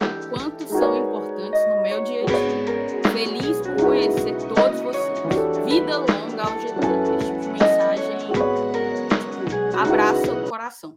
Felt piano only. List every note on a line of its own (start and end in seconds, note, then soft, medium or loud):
0.00 0.69 E3 medium
0.00 0.70 D4 soft
0.00 0.74 G4 soft
0.00 0.75 A4 medium
0.00 0.72 F#5 medium
0.69 2.19 G#3 medium
0.69 2.22 D#4 medium
0.74 2.23 F#4 medium
0.74 2.25 A#4 medium
0.79 2.26 B4 medium
0.79 2.27 C#5 medium
2.21 3.73 G#3 medium
2.21 3.74 F#4 medium
2.28 3.78 B3 medium
2.28 3.76 G#4 medium
2.34 3.79 C#5 medium
3.73 5.25 C#3 medium
3.73 5.26 G#3 medium
3.78 5.27 D#4 medium
3.78 5.28 E4 medium
3.83 5.29 F#4 medium
3.83 5.31 B4 medium
5.24 6.76 E3 medium
5.24 6.78 D4 medium
5.30 6.79 F#4 medium
5.30 6.81 G4 medium
5.37 6.83 A4 medium
6.76 8.28 F#3 medium
6.76 8.29 C#4 medium
6.82 8.31 E4 medium
6.82 8.32 G#5 medium
6.87 8.33 A4 medium
6.87 8.35 B4 medium
8.28 9.80 G#3 medium
8.28 9.81 F#4 medium
8.34 9.85 B3 medium
8.34 9.83 G#4 medium
8.41 9.86 C#5 medium
9.80 10.51 C#3 medium
9.80 10.51 G#3 medium
9.85 10.51 D#4 medium
9.85 10.51 E4 medium
9.90 10.51 F#4 medium
9.90 10.51 B4 medium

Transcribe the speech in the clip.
o quanto são importantes no meu dia a dia. Feliz por conhecer todos vocês. Vida longa ao GT. Esse tipo de mensagem, tipo, abraça o coração,